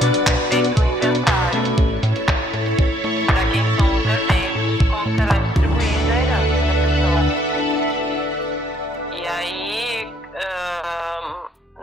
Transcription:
0.00 0.12 B2 medium
0.00 0.49 D4 medium
0.00 1.74 F#4 medium
0.00 0.49 F#4 medium
0.00 1.74 B4 medium
0.00 0.49 B4 medium
0.00 1.74 D5 medium
0.00 0.49 D5 medium
0.00 closed hi-hat medium
0.00 downlifter medium
0.14 closed hi-hat medium
0.27 0.37 B1 medium
0.27 kick loud
0.27 clap loud
0.27 closed hi-hat medium
0.52 0.72 B2 loud
0.52 0.65 D4 medium
0.52 0.65 F#4 medium
0.52 0.65 B4 medium
0.52 0.65 D5 loud
0.52 closed hi-hat medium
0.65 closed hi-hat soft
0.77 0.87 B1 loud
0.77 kick loud
0.77 closed hi-hat medium
1.02 1.23 B2 medium
1.02 1.16 D4 medium
1.02 1.16 F#4 medium
1.02 1.16 B4 medium
1.02 1.16 D5 medium
1.02 closed hi-hat medium
1.15 closed hi-hat medium
1.27 1.48 B1 loud
1.27 kick loud
1.27 clap loud
1.27 closed hi-hat medium
1.52 1.73 B2 medium
1.52 2.00 A3 medium
1.52 2.00 C#4 medium
1.52 2.00 E4 medium
1.52 2.00 A4 medium
1.52 closed hi-hat medium
1.65 closed hi-hat medium
1.78 1.98 A1 medium
1.78 5.52 E4 medium
1.78 5.52 A4 medium
1.78 5.52 C#5 medium
1.78 kick loud
1.78 closed hi-hat medium
2.03 2.13 A2 medium
2.03 closed hi-hat medium
2.16 closed hi-hat soft
2.28 2.39 A1 medium
2.28 kick loud
2.28 clap loud
2.28 closed hi-hat medium
2.53 2.74 A2 loud
2.53 closed hi-hat medium
2.66 closed hi-hat soft
2.79 2.89 A1 medium
2.79 kick loud
2.79 closed hi-hat medium
3.04 3.24 A2 medium
3.04 closed hi-hat medium
3.17 closed hi-hat soft
3.29 3.50 A1 loud
3.29 kick loud
3.29 clap loud
3.29 closed hi-hat medium
3.54 3.75 A2 medium
3.54 closed hi-hat medium
3.67 closed hi-hat medium
3.80 4.00 A1 medium
3.80 kick loud
3.80 closed hi-hat medium
4.05 4.15 A2 medium
4.05 closed hi-hat medium
4.17 closed hi-hat soft
4.30 4.40 A1 medium
4.30 kick loud
4.30 clap loud
4.30 closed hi-hat medium
4.55 4.76 A2 loud
4.55 closed hi-hat medium
4.68 closed hi-hat soft
4.80 4.91 A1 loud
4.80 kick loud
4.80 closed hi-hat medium
5.06 5.26 A2 medium
5.06 closed hi-hat medium
5.18 kick medium
5.18 closed hi-hat soft
5.31 5.51 A1 loud
5.31 kick loud
5.31 clap loud
5.31 closed hi-hat medium
5.56 7.29 D2 medium
5.56 10.06 D4 medium
5.56 10.06 A4 medium
5.56 10.06 B4 medium
5.56 10.06 E5 medium
5.56 10.06 F#5 medium
5.56 kick loud
5.56 crash medium
5.56 impact medium

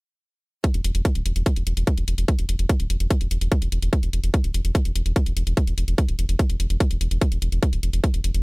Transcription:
0.64 kick loud
0.64 closed hi-hat medium
0.74 0.80 E1 medium
0.74 closed hi-hat medium
0.84 0.90 E1 loud
0.84 closed hi-hat medium
0.95 1.01 E1 medium
0.95 closed hi-hat medium
1.05 kick loud
1.05 closed hi-hat medium
1.15 1.21 D1 medium
1.15 closed hi-hat medium
1.26 1.32 E1 medium
1.26 closed hi-hat medium
1.36 1.42 E1 medium
1.36 closed hi-hat medium
1.46 kick loud
1.46 closed hi-hat medium
1.56 1.62 E1 medium
1.56 closed hi-hat medium
1.67 1.73 E1 loud
1.67 closed hi-hat medium
1.77 1.83 E1 medium
1.77 closed hi-hat medium
1.87 kick loud
1.87 closed hi-hat medium
1.98 2.03 E1 medium
1.98 closed hi-hat medium
2.08 2.14 E1 loud
2.08 closed hi-hat medium
2.18 2.24 E1 medium
2.18 closed hi-hat medium
2.28 kick loud
2.28 closed hi-hat medium
2.39 2.45 E1 medium
2.39 closed hi-hat medium
2.49 2.55 E1 medium
2.49 closed hi-hat medium
2.59 2.65 E1 medium
2.59 closed hi-hat soft
2.69 kick loud
2.69 closed hi-hat medium
2.80 2.86 D1 medium
2.80 closed hi-hat medium
2.90 2.96 E1 loud
2.90 closed hi-hat medium
3.00 3.06 E1 medium
3.00 closed hi-hat soft
3.11 kick loud
3.11 closed hi-hat medium
3.21 3.27 E1 medium
3.21 closed hi-hat medium
3.31 3.37 E1 loud
3.31 closed hi-hat medium
3.41 3.47 E1 medium
3.41 closed hi-hat medium
3.52 kick loud
3.52 closed hi-hat medium
3.62 3.68 E1 medium
3.62 closed hi-hat medium
3.72 3.78 E1 loud
3.72 closed hi-hat medium
3.82 3.88 E1 medium
3.82 closed hi-hat medium
3.93 kick loud
3.93 closed hi-hat medium
4.03 4.09 E1 medium
4.03 closed hi-hat medium
4.13 4.19 E1 medium
4.13 closed hi-hat medium
4.24 4.30 E1 medium
4.24 closed hi-hat soft
4.34 kick loud
4.34 closed hi-hat medium
4.44 4.50 D1 medium
4.44 closed hi-hat soft
4.54 4.60 E1 medium
4.54 closed hi-hat medium
4.65 4.71 E1 medium
4.65 closed hi-hat soft
4.75 kick loud
4.75 closed hi-hat medium
4.85 4.91 E1 medium
4.85 closed hi-hat soft
4.96 5.01 E1 medium
4.96 closed hi-hat medium
5.06 5.12 E1 medium
5.06 closed hi-hat soft
5.16 kick loud
5.16 closed hi-hat medium
5.26 5.32 E1 medium
5.26 closed hi-hat soft
5.37 5.43 E1 loud
5.37 closed hi-hat medium
5.47 5.53 E1 medium
5.47 closed hi-hat soft
5.57 kick loud
5.57 closed hi-hat medium
5.67 5.73 E1 medium
5.67 closed hi-hat soft
5.78 5.84 E1 loud
5.78 closed hi-hat medium
5.88 5.94 E1 medium
5.88 closed hi-hat soft
5.98 kick loud
5.98 closed hi-hat medium
6.08 6.14 D1 medium
6.08 closed hi-hat soft
6.19 6.25 E1 medium
6.19 closed hi-hat medium
6.29 6.35 E1 medium
6.29 closed hi-hat soft
6.39 kick loud
6.39 closed hi-hat medium
6.50 6.56 E1 medium
6.50 closed hi-hat soft
6.60 6.66 E1 loud
6.60 closed hi-hat medium
6.70 6.76 E1 medium
6.70 closed hi-hat soft
6.80 kick loud
6.80 closed hi-hat medium
6.91 6.97 E1 medium
6.91 closed hi-hat soft
7.01 7.07 E1 loud
7.01 closed hi-hat medium
7.11 7.17 E1 medium
7.11 closed hi-hat medium
7.21 kick loud
7.21 closed hi-hat medium
7.32 7.38 E1 medium
7.32 closed hi-hat soft
7.42 7.48 E1 loud
7.42 closed hi-hat medium
7.52 7.58 E1 medium
7.52 closed hi-hat soft
7.63 kick loud
7.63 closed hi-hat medium
7.73 7.79 D1 medium
7.73 closed hi-hat soft
7.83 7.89 E1 medium
7.83 closed hi-hat medium
7.93 7.99 E1 medium
7.93 closed hi-hat soft
8.04 kick loud
8.04 closed hi-hat medium
8.14 8.20 E1 medium
8.14 closed hi-hat soft
8.24 8.30 E1 medium
8.24 closed hi-hat medium
8.34 8.40 E1 medium
8.34 closed hi-hat soft

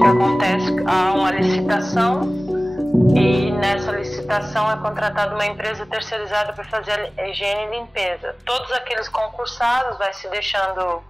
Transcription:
0.01 3.06 B2 medium
0.01 1.88 B5 medium
0.24 0.65 D4 soft
0.46 1.37 F#3 soft
0.67 1.13 D4 soft
0.90 2.46 F#4 soft
1.14 1.64 D4 soft
1.38 1.91 F#3 soft
1.65 2.19 D4 soft
1.92 3.06 F#3 soft
2.20 2.76 D4 soft
2.48 3.07 F#4 soft
2.78 3.08 D4 soft
2.94 6.41 B1 soft
3.01 6.47 F#2 soft
3.06 6.52 D3 soft
3.12 6.58 B3 soft
3.18 6.65 F#4 soft
3.24 6.71 B4 soft

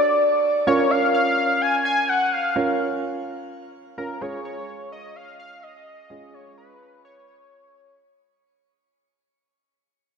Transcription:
0.00 0.63 D4 medium
0.00 0.63 F#4 medium
0.00 0.63 A4 medium
0.00 0.39 D5 medium
0.67 2.52 C#4 medium
0.67 2.52 F4 medium
0.67 2.52 A#4 medium
0.67 0.92 C#5 medium
0.91 1.14 F5 loud
1.14 1.63 F5 loud
1.61 1.84 G#5 loud
1.85 2.10 G#5 loud
2.09 2.34 F#5 loud
2.32 2.80 F5 medium
2.56 3.95 C#4 medium
2.56 3.95 F4 medium
2.56 3.95 A#4 medium
3.98 4.20 C#4 medium
3.98 4.20 F4 soft
3.98 4.21 A#4 medium
3.98 4.23 A#4 medium
4.21 6.06 G#3 medium
4.21 6.06 C#4 medium
4.21 6.06 F4 medium
4.21 6.06 G#4 medium
4.21 4.44 C#5 loud
4.45 4.89 C#5 loud
4.92 5.17 D#5 loud
5.16 5.39 F5 loud
5.39 5.64 F5 loud
5.63 6.35 D#5 loud
6.10 7.95 G#3 medium
6.10 7.95 C#4 medium
6.10 7.95 F4 medium
6.10 7.95 G#4 medium
6.34 6.57 C#5 loud
6.58 7.01 B4 medium
7.05 7.27 C#5 medium
7.28 7.95 C#5 medium

